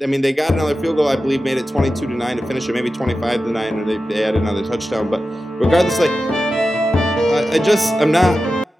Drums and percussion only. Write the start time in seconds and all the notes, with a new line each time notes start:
0.49 frame drum
1.13 frame drum
1.35 frame drum
1.78 frame drum
2.42 frame drum
2.64 frame drum
3.07 frame drum
3.71 frame drum
3.93 frame drum
4.36 frame drum
4.57 frame drum
4.78 frame drum
5.00 frame drum
5.64 frame drum
6.29 frame drum
6.51 frame drum
6.94 frame drum
7.58 frame drum
7.80 frame drum
8.22 frame drum